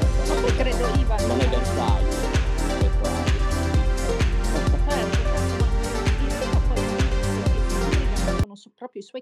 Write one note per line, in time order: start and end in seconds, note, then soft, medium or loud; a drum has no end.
0.00 5.56 C3 medium
0.00 1.86 F3 medium
0.00 7.42 G3 medium
0.00 0.34 G3 loud
0.00 0.34 C4 medium
0.00 0.34 F4 medium
0.00 1.86 F4 medium
0.00 8.44 G4 loud
0.00 0.34 G4 medium
0.00 0.34 C5 loud
0.00 kick loud
0.00 closed hi-hat medium
0.00 tambourine soft
0.00 crash medium
0.14 closed hi-hat soft
0.25 0.43 F1 loud
0.25 open hi-hat loud
0.25 tambourine medium
0.37 0.81 G3 medium
0.37 0.81 C4 medium
0.37 0.81 F4 medium
0.37 0.81 G4 medium
0.37 0.81 A#4 medium
0.37 tambourine soft
0.48 kick loud
0.48 clap loud
0.48 closed hi-hat medium
0.48 tambourine soft
0.60 closed hi-hat soft
0.72 0.90 F1 loud
0.72 open hi-hat loud
0.72 tambourine medium
0.83 1.02 G3 medium
0.83 1.02 C4 medium
0.83 1.02 F4 medium
0.83 1.02 G4 medium
0.83 1.02 D5 loud
0.83 tambourine soft
0.95 kick loud
0.95 closed hi-hat medium
0.95 tambourine soft
1.07 closed hi-hat soft
1.18 1.36 F2 loud
1.18 1.50 G3 medium
1.18 1.50 C4 medium
1.18 1.50 F4 medium
1.18 1.50 G4 medium
1.18 1.50 D5 medium
1.18 open hi-hat loud
1.18 tambourine medium
1.30 closed hi-hat soft
1.30 tambourine soft
1.42 kick loud
1.42 clap loud
1.42 closed hi-hat medium
1.42 tambourine soft
1.53 1.85 G3 medium
1.53 1.85 C4 medium
1.53 1.85 F4 medium
1.53 1.85 G4 medium
1.53 1.85 D5 loud
1.53 closed hi-hat soft
1.65 1.83 F2 loud
1.65 open hi-hat loud
1.65 tambourine medium
1.76 closed hi-hat soft
1.76 tambourine soft
1.88 3.72 E3 medium
1.88 2.20 C4 loud
1.88 2.20 D4 medium
1.88 3.72 D4 medium
1.88 2.20 E4 medium
1.88 2.20 G4 medium
1.88 2.20 C5 loud
1.88 kick loud
1.88 closed hi-hat medium
1.88 tambourine soft
2.00 closed hi-hat soft
2.11 2.29 E1 loud
2.11 open hi-hat loud
2.11 tambourine medium
2.23 2.67 C4 medium
2.23 2.67 D4 medium
2.23 2.67 E4 medium
2.23 2.67 G4 medium
2.23 2.67 A#4 medium
2.23 tambourine soft
2.35 kick loud
2.35 clap loud
2.35 closed hi-hat medium
2.35 tambourine soft
2.46 closed hi-hat soft
2.58 2.76 E1 loud
2.58 open hi-hat loud
2.58 tambourine medium
2.69 2.88 C4 medium
2.69 2.88 D4 medium
2.69 2.88 E4 medium
2.69 2.88 G4 medium
2.69 2.88 D5 loud
2.69 tambourine soft
2.81 kick loud
2.81 closed hi-hat medium
2.81 tambourine soft
2.93 closed hi-hat soft
3.04 3.22 E2 loud
3.04 3.36 C4 medium
3.04 3.36 D4 medium
3.04 3.36 E4 medium
3.04 3.36 G4 medium
3.04 3.36 D5 medium
3.04 open hi-hat loud
3.04 tambourine medium
3.17 tambourine soft
3.28 kick loud
3.28 clap loud
3.28 closed hi-hat medium
3.28 tambourine soft
3.39 3.71 C4 medium
3.39 3.71 D4 medium
3.39 3.71 E4 medium
3.39 3.71 G4 medium
3.39 3.71 D5 loud
3.39 closed hi-hat soft
3.51 3.69 E2 loud
3.51 open hi-hat loud
3.51 tambourine medium
3.63 tambourine soft
3.74 5.58 F3 medium
3.74 4.06 G3 loud
3.74 4.06 C4 medium
3.74 4.06 F4 medium
3.74 5.58 F4 medium
3.74 4.06 G4 medium
3.74 4.06 C5 loud
3.74 kick loud
3.74 closed hi-hat medium
3.74 tambourine soft
3.86 closed hi-hat soft
3.97 4.15 F1 loud
3.97 open hi-hat loud
3.97 tambourine medium
4.09 4.53 G3 medium
4.09 4.53 C4 medium
4.09 4.53 F4 medium
4.09 4.53 G4 medium
4.09 4.53 A#4 medium
4.09 tambourine soft
4.21 kick loud
4.21 clap loud
4.21 closed hi-hat medium
4.21 tambourine soft
4.32 closed hi-hat soft
4.44 4.62 F1 loud
4.44 open hi-hat loud
4.44 tambourine medium
4.55 4.74 G3 medium
4.55 4.74 C4 medium
4.55 4.74 F4 medium
4.55 4.74 G4 medium
4.55 4.74 D5 loud
4.55 tambourine soft
4.67 kick loud
4.67 closed hi-hat medium
4.67 tambourine soft
4.79 closed hi-hat soft
4.90 5.08 F2 loud
4.90 5.22 G3 medium
4.90 5.22 C4 medium
4.90 5.22 F4 medium
4.90 5.22 G4 medium
4.90 5.22 D5 medium
4.90 open hi-hat loud
4.90 tambourine medium
5.02 closed hi-hat soft
5.02 tambourine soft
5.14 kick loud
5.14 clap loud
5.14 closed hi-hat medium
5.14 tambourine soft
5.25 5.57 G3 medium
5.25 5.57 C4 medium
5.25 5.57 F4 medium
5.25 5.57 G4 medium
5.25 5.57 D5 loud
5.25 closed hi-hat soft
5.37 5.55 F2 loud
5.37 open hi-hat loud
5.37 tambourine medium
5.48 closed hi-hat soft
5.48 tambourine soft
5.60 7.44 A#2 medium
5.60 7.44 D3 medium
5.60 5.92 G3 medium
5.60 5.92 A#3 medium
5.60 7.44 D4 medium
5.60 5.92 D4 medium
5.60 5.92 G4 medium
5.60 5.92 A#4 loud
5.60 kick loud
5.60 closed hi-hat medium
5.60 tambourine soft
5.72 closed hi-hat soft
5.83 6.01 G1 loud
5.83 open hi-hat loud
5.83 tambourine medium
5.95 6.39 G3 medium
5.95 6.39 A#3 medium
5.95 6.39 D4 medium
5.95 6.39 G4 medium
5.95 6.39 A4 medium
5.95 closed hi-hat soft
5.95 tambourine soft
6.07 kick loud
6.07 clap loud
6.07 closed hi-hat medium
6.07 tambourine soft
6.18 closed hi-hat soft
6.30 6.48 G1 loud
6.30 open hi-hat loud
6.30 tambourine medium
6.41 6.60 G3 medium
6.41 6.60 A#3 medium
6.41 6.60 D4 medium
6.41 6.60 G4 medium
6.41 6.60 C5 loud
6.41 tambourine soft
6.53 kick loud
6.53 closed hi-hat medium
6.53 tambourine soft
6.65 closed hi-hat soft
6.76 6.94 G2 loud
6.76 7.08 G3 medium
6.76 7.08 A#3 medium
6.76 7.08 D4 medium
6.76 7.08 G4 medium
6.76 7.08 C5 medium
6.76 open hi-hat loud
6.76 tambourine medium
6.88 closed hi-hat soft
6.88 tambourine soft
7.00 kick loud
7.00 clap loud
7.00 closed hi-hat medium
7.00 tambourine soft
7.11 7.43 G3 medium
7.11 7.43 A#3 medium
7.11 7.43 D4 medium
7.11 7.43 G4 medium
7.11 7.43 C5 loud
7.11 closed hi-hat soft
7.23 7.41 G2 loud
7.23 open hi-hat loud
7.23 tambourine medium
7.35 closed hi-hat soft
7.35 tambourine soft
7.46 8.44 C3 medium
7.46 8.44 F3 medium
7.46 7.78 G3 loud
7.46 8.44 G3 medium
7.46 7.78 C4 medium
7.46 7.78 F4 medium
7.46 8.44 F4 medium
7.46 7.78 G4 medium
7.46 7.78 C5 loud
7.46 kick loud
7.46 closed hi-hat medium
7.46 tambourine soft
7.58 closed hi-hat soft
7.69 7.87 F1 loud
7.69 open hi-hat loud
7.69 tambourine medium
7.81 8.25 G3 medium
7.81 8.25 C4 medium
7.81 8.25 F4 medium
7.81 8.25 G4 medium
7.81 8.25 A#4 medium
7.81 closed hi-hat soft
7.81 tambourine soft
7.93 kick loud
7.93 clap loud
7.93 closed hi-hat medium
7.93 tambourine soft
8.04 closed hi-hat soft
8.16 8.34 F1 loud
8.16 open hi-hat loud
8.16 tambourine medium
8.27 8.44 G3 medium
8.27 8.44 C4 medium
8.27 8.44 F4 medium
8.27 8.44 G4 medium
8.27 8.44 D5 loud
8.27 closed hi-hat soft
8.27 tambourine soft
8.39 kick loud
8.39 closed hi-hat medium
8.39 tambourine soft